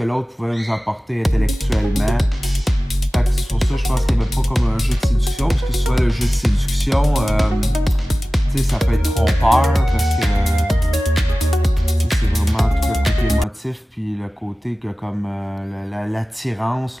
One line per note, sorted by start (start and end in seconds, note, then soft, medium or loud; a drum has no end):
1.25 1.53 F#1 loud
1.25 1.31 A#4 medium
1.25 kick loud
1.25 closed hi-hat soft
1.25 tambourine medium
1.37 1.43 C#4 medium
1.49 1.55 C#4 medium
1.49 open hi-hat loud
1.49 tambourine medium
1.61 1.89 F#1 medium
1.61 closed hi-hat medium
1.72 1.79 C#4 medium
1.72 kick loud
1.72 snare loud
1.72 closed hi-hat soft
1.72 tambourine medium
1.84 1.90 G#4 medium
1.96 2.24 F#1 medium
1.96 2.02 C#4 medium
1.96 open hi-hat medium
1.96 tambourine medium
2.08 3.05 F#4 medium
2.08 closed hi-hat medium
2.20 kick loud
2.20 closed hi-hat soft
2.20 tambourine medium
2.32 2.60 F#1 medium
2.32 snare medium
2.43 open hi-hat medium
2.55 closed hi-hat medium
2.67 kick loud
2.67 snare loud
2.67 closed hi-hat soft
2.67 tambourine medium
2.79 3.07 F#1 medium
2.90 open hi-hat loud
2.90 tambourine medium
3.02 closed hi-hat medium
3.14 3.42 F#1 loud
3.14 3.20 C#5 medium
3.14 kick loud
3.14 closed hi-hat soft
3.14 tambourine medium
3.26 3.32 F#4 medium
3.26 closed hi-hat soft
3.26 open hi-hat medium
3.38 3.44 F#4 medium
3.38 open hi-hat loud
3.38 tambourine medium
3.50 3.78 F#1 medium
3.50 closed hi-hat medium
3.61 3.68 F#4 medium
3.61 kick loud
3.61 snare loud
3.61 closed hi-hat soft
3.61 tambourine medium
3.73 3.79 B4 medium
3.85 4.13 F#1 medium
3.85 3.91 F#4 medium
3.85 open hi-hat loud
3.85 tambourine medium
3.97 4.94 A#4 medium
3.97 closed hi-hat medium
4.09 kick loud
4.09 closed hi-hat soft
4.09 tambourine medium
4.21 4.49 F#1 loud
4.21 snare soft
4.32 open hi-hat medium
4.32 tambourine medium
4.44 closed hi-hat medium
4.56 kick loud
4.56 snare loud
4.56 closed hi-hat soft
4.56 tambourine medium
4.68 4.96 F#1 medium
4.79 open hi-hat loud
4.79 tambourine medium
4.91 snare soft
4.91 closed hi-hat medium
5.03 5.31 F#1 loud
5.03 5.09 C#5 medium
5.03 kick loud
5.03 closed hi-hat medium
5.03 tambourine medium
5.15 5.21 F#4 medium
5.27 5.33 F#4 medium
5.27 open hi-hat loud
5.27 tambourine medium
5.39 5.67 F#1 medium
5.39 closed hi-hat medium
5.50 5.57 F#4 medium
5.50 kick loud
5.50 snare loud
5.50 closed hi-hat soft
5.50 tambourine medium
5.62 5.68 B4 medium
5.74 6.02 F#1 medium
5.74 5.80 F#4 medium
5.74 open hi-hat loud
5.74 tambourine medium
5.86 6.83 A#4 medium
5.86 closed hi-hat medium
5.98 kick loud
5.98 closed hi-hat soft
5.98 tambourine medium
6.09 6.38 F#1 loud
6.09 snare medium
6.21 open hi-hat loud
6.21 open hi-hat medium
6.33 closed hi-hat medium
6.45 kick loud
6.45 snare loud
6.45 closed hi-hat soft
6.45 tambourine medium
6.57 6.85 F#1 medium
6.68 open hi-hat loud
6.68 tambourine medium
6.80 closed hi-hat medium
6.92 7.20 F#1 loud
6.92 6.98 A#4 medium
6.92 kick loud
6.92 closed hi-hat soft
6.92 tambourine medium
7.04 7.10 C#4 medium
7.04 closed hi-hat soft
7.04 open hi-hat medium
7.16 7.22 C#4 medium
7.16 open hi-hat loud
7.16 tambourine medium
7.28 7.56 F#1 medium
7.28 closed hi-hat medium
7.39 7.46 C#4 medium
7.39 kick loud
7.39 snare loud
7.39 closed hi-hat soft
7.39 tambourine medium
7.51 7.57 F#4 medium
7.63 7.91 F#1 medium
7.63 7.69 C#4 medium
7.63 open hi-hat medium
7.63 tambourine medium
7.75 8.72 D#4 medium
7.75 closed hi-hat medium
7.87 kick loud
7.87 closed hi-hat soft
7.87 tambourine medium
7.98 8.27 F#1 loud
7.98 snare soft
8.10 kick medium
8.10 open hi-hat loud
8.10 tambourine medium
8.22 closed hi-hat medium
8.34 kick loud
8.34 snare loud
8.34 closed hi-hat soft
8.34 tambourine medium
8.46 8.74 F#1 medium
8.57 open hi-hat loud
8.57 tambourine medium
8.69 snare medium
8.69 closed hi-hat medium
8.81 9.09 D#2 loud
8.81 9.30 A#4 medium
8.81 8.87 C#5 medium
8.81 kick loud
8.81 closed hi-hat soft
8.81 tambourine medium
8.81 shaker soft
8.93 8.99 D#4 medium
8.93 shaker soft
9.05 9.11 D#4 medium
9.05 open hi-hat medium
9.05 tambourine medium
9.05 shaker medium
9.17 9.45 D#2 medium
9.17 closed hi-hat medium
9.17 shaker soft
9.28 9.35 D#4 medium
9.28 9.77 C#5 loud
9.28 kick loud
9.28 snare loud
9.28 clap loud
9.28 closed hi-hat soft
9.28 tambourine medium
9.28 shaker soft
9.40 9.46 B4 medium
9.40 shaker soft
9.52 9.80 D#2 medium
9.52 9.58 D#4 medium
9.52 open hi-hat medium
9.52 tambourine medium
9.52 shaker medium
9.64 10.61 A#4 medium
9.64 closed hi-hat medium
9.64 shaker soft
9.75 10.24 F#5 loud
9.75 kick loud
9.75 closed hi-hat soft
9.75 tambourine medium
9.75 shaker soft
9.88 10.16 D#2 loud
9.88 snare medium
9.88 shaker soft
9.99 open hi-hat loud
9.99 open hi-hat medium
9.99 shaker medium
10.11 closed hi-hat medium
10.11 shaker soft
10.22 10.69 F5 loud
10.22 kick loud
10.22 snare loud
10.22 clap loud
10.22 closed hi-hat soft
10.22 tambourine medium
10.22 shaker soft
10.35 10.63 D#2 medium
10.35 shaker soft
10.46 open hi-hat loud
10.46 tambourine medium
10.46 shaker medium
10.58 closed hi-hat medium
10.58 shaker soft
10.70 10.98 D#2 loud
10.70 10.76 A#4 medium
10.70 10.95 D#5 loud
10.70 kick loud
10.70 closed hi-hat medium
10.70 tambourine medium
10.70 shaker soft
10.82 10.88 D#4 medium
10.82 closed hi-hat soft
10.82 open hi-hat medium
10.82 shaker soft
10.93 11.00 D#4 medium
10.93 12.35 C#5 loud
10.93 open hi-hat medium
10.93 tambourine medium
10.93 shaker medium
11.06 11.34 D#2 medium
11.06 closed hi-hat medium
11.06 shaker soft
11.17 11.24 D#4 medium
11.17 kick loud
11.17 snare loud
11.17 clap loud
11.17 closed hi-hat medium
11.17 tambourine medium
11.17 shaker soft
11.29 11.35 G#4 medium
11.29 shaker soft
11.41 11.69 D#2 medium
11.41 11.47 D#4 medium
11.41 open hi-hat medium
11.41 tambourine medium
11.41 shaker medium
11.53 12.50 F#4 medium
11.53 closed hi-hat medium
11.53 shaker soft
11.65 kick loud
11.65 closed hi-hat soft
11.65 tambourine medium
11.65 shaker soft
11.77 12.05 D#2 loud
11.77 snare soft
11.77 shaker soft
11.88 open hi-hat medium
11.88 tambourine medium
11.88 shaker medium
12.00 closed hi-hat medium
12.00 shaker soft
12.11 kick loud
12.11 snare loud
12.11 clap loud
12.11 closed hi-hat medium
12.11 tambourine medium
12.11 shaker soft
12.24 12.52 D#2 medium
12.24 shaker soft
12.35 open hi-hat loud
12.35 tambourine medium
12.35 shaker medium
12.47 snare medium
12.47 closed hi-hat medium
12.47 shaker soft
12.59 12.87 C#2 loud
12.59 12.65 G#4 loud
12.59 13.08 F5 loud
12.59 kick loud
12.59 closed hi-hat medium
12.59 tambourine medium
12.59 shaker soft
12.71 12.77 C#4 medium
12.71 shaker soft
12.83 12.89 C#4 medium
12.83 open hi-hat loud
12.83 tambourine medium
12.83 shaker medium
12.95 13.23 C#2 medium
12.95 closed hi-hat medium
12.95 shaker soft
13.06 13.12 C#4 medium
13.06 13.44 D#5 loud
13.06 kick loud
13.06 snare loud
13.06 clap loud
13.06 closed hi-hat medium
13.06 tambourine medium
13.06 shaker soft
13.18 13.24 F#4 medium
13.18 shaker soft
13.30 13.44 C#2 medium
13.30 13.36 C#4 medium
13.30 open hi-hat medium
13.30 tambourine medium
13.30 shaker medium